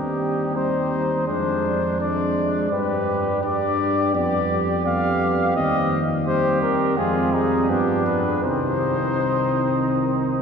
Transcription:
Already playing: D#2 G3 C4 D#4 G4
0.55 G3 C4 D#4 C5
1.28 F2 G#3 D4 C5
2.00 G#3 D4 D5
2.72 G2 G3 D4 G4 B4
3.43 G3 D4 G4 D5
4.14 F2 G3 B3 G4 D5
4.84 G3 B3 G4 F5
5.56 D#2 G3 C4 G4 D#5
6.26 G3 C4 G4 C5
6.62 A#4
6.97 F2 G#3 C4 F4 G#4
7.33 G3 D#4 G#4
7.70 G2 F3 B3 D4 G4
8.06 B4
8.44 C2 D#3 C4 D#4 C5

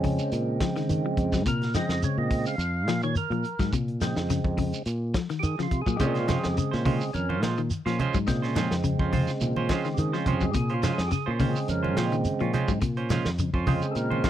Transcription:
Already playing: F2 C#3 G#3 C4 C#4
0.04 C#3, kick, open hi-hat, shekere
0.19 closed hi-hat, shekere
0.32 A#2, closed hi-hat, shekere
0.60 F3, kick, snare, closed hi-hat
0.76 D#3, snare, closed hi-hat, shekere
0.89 D#3, closed hi-hat, shekere
1.06 F3
1.17 F2, kick, closed hi-hat, shekere
1.32 F#3, kick, snare, shekere
1.46 A#2 C3 A#4, kick, closed hi-hat, shekere
1.62 snare, closed hi-hat
1.74 C#3 F3 G#3 C4 D#5, snare, closed hi-hat, shekere
1.89 F2, snare, shekere
2.02 C#3 C#5, closed hi-hat, shekere
2.18 A#2 D#5
2.31 kick, open hi-hat, shekere
2.46 F5, shekere
2.58 F2, closed hi-hat, shekere
2.87 A#2 F3, snare, closed hi-hat
3.02 D#3 C#5, closed hi-hat, shekere
3.15 A#4, muted fingered electric bass stroke, closed hi-hat, shekere
3.30 A#2 F3, closed hi-hat
3.44 closed hi-hat, shekere
3.59 G#2 F#3, kick, snare, closed hi-hat, shekere
3.73 A#2 C3, kick, closed hi-hat, shekere
3.88 closed hi-hat
4.01 C#3 F3 G#3 C4, snare, closed hi-hat, shekere
4.16 F2, snare, shekere
4.30 C#3, snare, closed hi-hat, shekere
4.44 F2, kick
4.58 C#3, kick, open hi-hat, shekere
4.73 closed hi-hat, shekere
4.86 A#2, closed hi-hat, shekere
5.14 F3, kick, snare, closed hi-hat
5.29 D#3, snare, closed hi-hat, shekere
5.39 G4 G#4, closed hi-hat
5.43 D#3, shekere
5.58 C#3 F3, snare
5.63 F4
5.71 C3, kick, closed hi-hat, shekere
5.81 G#4
5.86 A#2 F#3, kick, shekere
5.96 A#2 C#3 G#3 G4, kick, closed hi-hat
6.00 C3 C4 C#4 F4 G#4 C5, shekere
6.14 C#4 F4 C5, snare, closed hi-hat
6.20 F4
6.27 F3 G#3 C#4 F4 C5, snare, closed hi-hat, high conga, low conga, shekere
6.39 G#4
6.43 F2, snare, high conga, shekere
6.53 G4
6.57 C#3 G#4, closed hi-hat, shekere
6.71 A#2 C#4 C5, muted clean electric guitar stroke, snare
6.78 F4
6.85 C#3 G#3 C4 C#4 F4 C5, kick, open hi-hat, high conga, low conga, shekere
6.96 G#4
7.01 shekere
7.13 F2 C#4 A#4, closed hi-hat, high conga, shekere
7.29 C#4 F4 C5, high conga
7.42 A#2 F3 G#3 F4 C5, muted clean electric guitar stroke, snare, closed hi-hat, high conga
7.57 D#3, closed hi-hat, shekere
7.70 muted fingered electric bass stroke, closed hi-hat, shekere
7.86 A#2 F3 C#4 F4 C5, snare, closed hi-hat
7.99 G#3 C#4 F4 C5, closed hi-hat, high conga, low conga, shekere
8.14 G#2 F#3, kick, closed hi-hat, shekere
8.27 A#2 C3 C#3 G#3 C4, kick, snare, closed hi-hat, shekere
8.42 C#4 F4 C5, snare, closed hi-hat
8.56 F3 G#3 C#4 F4 C5, snare, closed hi-hat, high conga, shekere
8.71 F2, snare, shekere
8.84 C#3, closed hi-hat, shekere
8.99 F2 C#4 F4 C5, kick
9.12 C#3 G#3 F4 C5, muted clean electric guitar stroke, kick, open hi-hat, high conga, low conga, shekere
9.27 snare, closed hi-hat, shekere
9.41 A#2, closed hi-hat, high conga, low conga, shekere
9.56 C#4 F4 C5, high conga
9.69 F3 G#3 C#4 F4 C5, kick, snare, closed hi-hat, high conga
9.84 D#3, snare, closed hi-hat, shekere
9.94 G4, closed hi-hat, shekere
9.98 D#3 G#4
10.13 F3 C#4 F4 C5, snare
10.18 F4
10.26 F2 G#3 C#4 F4 C5, kick, closed hi-hat, high conga, low conga, shekere
10.37 G#4, shekere
10.41 F#3, kick
10.51 A#2 C3 G4, kick, closed hi-hat, shekere
10.56 G#4
10.69 C#4 F4 C5, closed hi-hat
10.74 F4
10.83 F3 G#3 C#4 F4 C5, snare, closed hi-hat, high conga, low conga, shekere
10.93 G#4
10.98 F2, snare, shekere
11.08 G4, snare, closed hi-hat
11.12 C#3 G#4, shekere
11.26 A#2 C#4 F4 C5
11.31 F4
11.39 C#3 G#3 C4 C#4 F4 C5, muted clean electric guitar stroke, kick, open hi-hat, high conga, low conga, shekere
11.50 G#4
11.56 shekere
11.68 F2 C#4 A#4, closed hi-hat, high conga, shekere
11.83 C#4 F4 C5, high conga
11.97 A#2 F3 G#3 C#4 F4 C5, snare, closed hi-hat, high conga
12.12 D#3, closed hi-hat, shekere
12.25 muted fingered electric bass stroke, closed hi-hat, shekere
12.40 A#2 F3 C#4 F4, closed hi-hat
12.53 C#3 G#3 C4 C#4 F4 C5, closed hi-hat, low conga, shekere
12.68 G#2 F#3, kick, closed hi-hat, shekere
12.81 A#2 C3, kick, closed hi-hat, shekere
12.97 C#4 F4 C5, closed hi-hat
13.10 F3 G#3 C#4 F4 C5, snare, closed hi-hat, high conga, low conga, shekere
13.25 F2, snare, high conga, shekere
13.38 C#3, closed hi-hat, shekere
13.53 F2 C#4 F4 C5, kick
13.66 C#3 G#3 C4 C#4 F4 C5, kick, open hi-hat, high conga, low conga, shekere
13.82 G#4, closed hi-hat, shekere
13.91 A4
13.95 A#2 A#4, closed hi-hat, shekere
14.10 C#4 F4 C5, high conga
14.24 F3 G#3 C#4 F4 C5, kick, snare, closed hi-hat, high conga

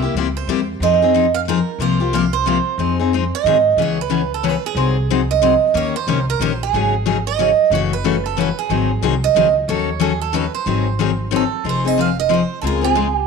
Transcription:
Already playing: E5
0.02 A#3 E4 G4
0.14 C#2 C3 G3 A#3 E4 G4
0.37 C5
0.47 E2 C3 G3 A#3 E4 G4
0.80 F2 F3 C4 D#4 G#4 D#5
1.02 C4 D#4 G#4
1.14 F3 C4 D#4 G#4
1.34 F5
1.48 F3 C4 D#4 G#4 A#4
1.79 C2 C3 F3 A#3 F4 G4 C5
2.00 A#3 F4 G4
2.13 C3 F3 A#3 F4 G4 F5
2.33 C5
2.46 C3 F3 A#3 F4 G4
2.78 F2 F3 C4 D#4 G#4
2.99 C4 D#4 G#4
3.13 F3 C4 D#4 G#4
3.35 D#5
3.44 G#2 D#3 F#3 C4 D#4 G#4
3.76 C#2 C#3 E3 B3 C#4 G#4
3.82 C#5
4.01 B4
4.10 C#3 E3 B3 C#4 G#4
4.34 A4
4.43 C#3 E3 B3 C#4 G#4
4.48 B4
4.66 G#4
4.75 C2 C3 F#3 C4 D#4 G#4 C5
5.10 C3 F#3 C4 D#4 G#4 C5
5.31 D#5
5.42 C3 F#3 C4 D#4 G#4 C5
5.74 D#2 D#3 A#3 C#4 G4 A#4 C#5
5.96 C5
6.07 C2 D#3 A#3 C#4 G4 A#4
6.30 A#4
6.39 A#1 D#3 A#3 C#4 G4 A#4 C5
6.63 G#4
6.73 G#1 C#3 F#3 C#4 D#4 G#4
7.06 C#3 F#3 C#4 D#4 G#4
7.27 D#5
7.39 C#3 F#3 C#4 D#4 G#4
7.70 F#1 C#3 E3 A3 C#4 F#4
7.75 C#5
7.93 B4
8.04 C#3 E3 A3 C#4 F#4
8.26 A4
8.37 C#3 E3 A3 C#4 F#4 B4
8.59 G#4
8.70 G#1 D#3 F#3 C4 D#4 G#4
9.02 C2 D#3 F#3 C4 D#4 G#4
9.24 D#5
9.35 C#2 D#3 F#3 C4 D#4 G#4
9.68 D#2 D#3 F#3 C#4 D#4 A4 C#5
10.00 D#3 F#3 C#4 D#4 G#4 A4
10.21 A4
10.33 D#3 F#3 C#4 D#4 A4 B4
10.54 C5
10.66 G#1 D#3 F#3 C4 D#4 G#4
10.99 D#3 F#3 C4 D#4 G#4
11.31 D#3 F#3 C4 D#4 G#4
11.36 A4
11.64 F1 F3 C4 D#4 G#4
11.69 C5
11.85 C4 D#4 G#4 D#5
11.98 F3 C4 D#4 G#4 F5
12.20 D#5
12.29 F3 C4 D#4 G#4
12.34 C5
12.62 C#2 C#3 G#3 C4 F4 G#4 A4
12.67 A#4
12.81 C4 F4 G#4
12.95 C#3 G#3 C4 F4 G#4
13.15 G4

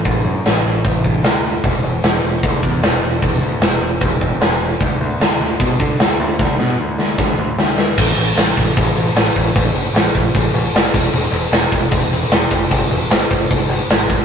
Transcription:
0.05 A1, kick, crash
0.25 F#2
0.45 A1, snare, crash
0.65 A1
0.85 A1, kick, crash
1.04 A1, kick
1.23 D2, snare, crash
1.64 E1, kick, crash
1.83 E1
2.03 E1, snare, crash
2.22 E1
2.43 D2, kick, crash
2.63 E2, kick
2.82 E1, snare, crash
3.02 E1
3.22 E1, kick, crash
3.41 D2
3.61 E1, snare, crash
3.80 E1
4.01 E1, kick, crash
4.21 E1, kick
4.40 E1, snare, crash
4.80 D2, kick, crash
5.01 D2
5.20 D2, snare, crash
5.40 D2
5.60 B2, kick, crash
5.80 D3, kick
5.99 D2, snare, crash
6.19 D2
6.39 D2, kick, snare
6.59 B2, snare
6.80 D2
6.98 D2, snare
7.18 D2, kick, snare
7.39 D2
7.58 D2, snare
7.78 snare
7.98 A1, kick, crash
8.17 A1, crash
8.37 A1, snare, crash
8.57 A1, kick, crash
8.77 A1, kick, crash
8.95 A1, crash
9.15 A1, snare, crash
9.36 A1, kick, crash
9.56 A1, kick, crash
9.73 F#1, crash
9.94 A1, snare, crash
10.15 A1, kick, crash
10.35 A1, kick, crash
10.54 A1, crash
10.74 F#1, snare, crash
10.94 E1, kick, crash
11.12 E1, crash
11.31 E1, crash
11.50 E1, snare, crash
11.71 E1, kick, crash
11.91 E1, kick, crash
12.09 E1, crash
12.30 E1, snare, crash
12.51 F#1, kick, crash
12.71 G1, kick, crash
12.90 E1, crash
13.10 G1, snare, crash
13.31 G1, kick, crash
13.51 G1, kick, crash
13.69 G1, crash
13.90 G#1, snare, crash
14.10 kick, crash

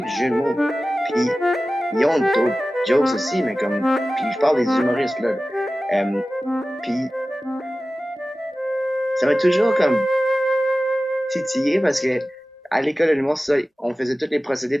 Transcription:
0.03 A5
0.16 G5
0.30 A4
0.43 A#4
0.56 D4
0.70 E5
0.83 G5
0.98 F5
1.11 A4
1.26 B4
1.39 F4
1.55 E5
1.69 G5
1.81 F5
1.94 A4
2.07 B4
2.18 G4
2.34 C5
2.46 E5
2.60 D5
2.73 B4
2.87 C5
2.99 C4
3.15 D5
3.27 F5
3.41 E5
3.55 C5
3.69 D5
3.81 C4
3.97 E5
4.10 G5
4.23 F5
4.38 A4
4.52 B4
4.65 C4
4.81 D5
4.96 F5
5.11 E5
5.24 C5
5.37 D5
5.51 G4
5.68 E5
5.82 G5
5.98 F5
6.12 B4
6.29 C5
6.44 C4
6.63 D5
6.80 F5
6.95 E5
7.11 C5
7.29 D5
7.44 C4
7.61 F5
7.80 E5
7.99 F5
8.18 D5
8.36 E5
8.54 C5

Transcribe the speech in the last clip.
de jeux de mots. Puis, ils ont d'autres jokes aussi, mais comme, puis je parle des humoristes, là. Euh, puis, ça m'a toujours comme titillé parce que à l'école de l'humour, ça, on faisait tous les procédés,